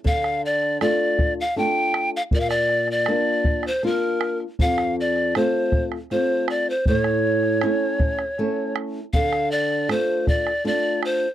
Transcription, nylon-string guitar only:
\new Staff \with { instrumentName = "Nylon-string guitar" } { \time 3/4 \key d \minor \tempo 4 = 79 d4 <a d' f'>4 <a d' f'>4 | bes,4 <bes d' f'>4 <bes d' f'>4 | f,4 <a c' f'>4 <a c' f'>4 | a,4 <a cis' e'>4 <a cis' e'>4 |
d4 <a d' f'>4 <a d' f'>4 | }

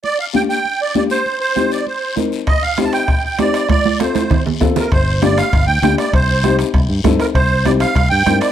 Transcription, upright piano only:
\new Staff \with { instrumentName = "Upright piano" } { \time 4/4 \key g \minor \tempo 4 = 197 r4 <bes d' g'>8 r4. <bes d' g'>8 r8 | r4 <c' ees' g'>8 r4. <c' ees' bes'>8 r8 | r4 <c' ees' g'>8 r4. <c' ees' g'>8 r8 | r4 <c' f' a'>8 r4. <c' f' a'>8 r8 |
r4 <bes d' g'>8 r4. <bes d' g'>8 r8 | r4 <c' ees' g'>8 r4. <c' ees' a'>8 r8 | r4 <c' ees' g'>8 r4. <c' ees' bes'>8 r8 | }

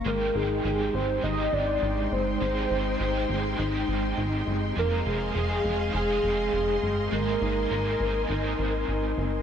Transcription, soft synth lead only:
\new Staff \with { instrumentName = "Soft synth lead" } { \time 4/4 \key aes \major \tempo 4 = 102 bes'8 aes'4 c''8 ees''8 d''4 c''8~ | c''2~ c''8 r4. | bes'8 aes'4. aes'2 | bes'2. r4 | }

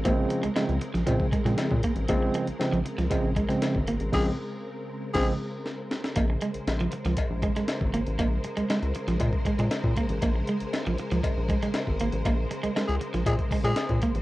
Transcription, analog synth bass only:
\new Staff \with { instrumentName = "Analog synth bass" } { \clef bass \time 4/4 \key bes \minor \tempo 4 = 118 bes,,8 r16 des,16 r16 des,16 r16 bes,,16 bes,16 r16 bes,16 bes,16 r16 bes,16 r16 a,,16 | bes,,8 r16 bes,,16 r16 bes,,16 r16 des,16 bes,,16 bes,,8 r8 aes,,16 aes,,16 a,,16 | bes,,8 r4. bes,,8 r4. | bes,,8 r16 bes,,16 bes,,8 r16 des,16 bes,,16 bes,,8 r8 aes,,16 aes,,16 a,,16 |
bes,,8 r16 des,16 r16 des,16 r16 bes,,16 bes,16 r16 bes,16 bes,16 r16 bes,16 r16 a,,16 | bes,,8 r16 bes,,16 r16 bes,,16 r16 des,16 bes,,16 bes,,8 r8 aes,,16 aes,,16 a,,16 | bes,,8 r16 des,16 r16 des,16 r16 bes,,16 bes,16 r16 bes,16 bes,16 r16 bes,16 r16 a,,16 | }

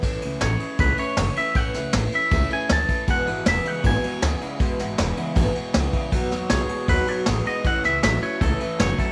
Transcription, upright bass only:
\new Staff \with { instrumentName = "Upright bass" } { \clef bass \time 4/4 \key e \major \tempo 4 = 158 a,,8 cis,8 a,,8 r8 cis,8 r8 fis,,8 r8 | a,,8 cis,8 a,,8 r8 cis,8 r8 d,8 r8 | e,,8 gis,,8 e,,8 r8 gis,,8 r8 d,8 r8 | e,,8 gis,,8 e,,8 r8 gis,,8 r8 cis,8 r8 |
b,,8 dis,8 b,,8 r8 dis,8 r8 a,,8 r8 | a,,8 cis,8 a,,8 r8 cis,8 r8 fis,,8 r8 | }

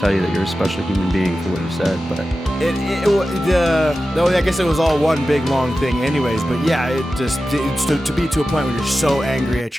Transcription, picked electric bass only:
\new Staff \with { instrumentName = "Picked electric bass" } { \clef bass \time 4/4 \tempo 4 = 100 e,2 e,8 e,4. | c,2 c,8 c,4. | e,2 e,8 e,4. | c,2 c,8 c,4. | }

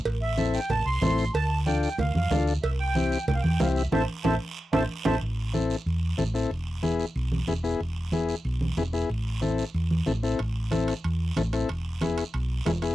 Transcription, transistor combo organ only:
\new Staff \with { instrumentName = "Transistor combo organ" } { \time 4/4 \key a \minor \tempo 4 = 186 r4 <c' e' a'>8 r4. <c' e' a'>8 r8 | r4 <d' f' a'>8 r4. <d' f' a'>8 r8 | r4 <c' e' g'>8 r4. <c' e' g'>8 r8 | <c' e' a'>8 r8 <c' e' a'>8 r4 <c' e' a'>8 r8 <c' e' a'>8 |
r4 <c' e' a'>8 r4. <c' e' a'>8 <c' e' a'>8 | r4 <b e' gis'>8 r4. <b e' gis'>8 <b e' gis'>8 | r4 <b e' gis'>8 r4. <b e' gis'>8 <b e' gis'>8 | r4 <c' e' a'>8 r4. <c' e' a'>8 <c' e' a'>8 |
r4 <c' e' a'>8 r4. <c' e' a'>8 <c' e' a'>8 | r4 <b e' gis'>8 r4. <b e' gis'>8 <b e' gis'>8 | }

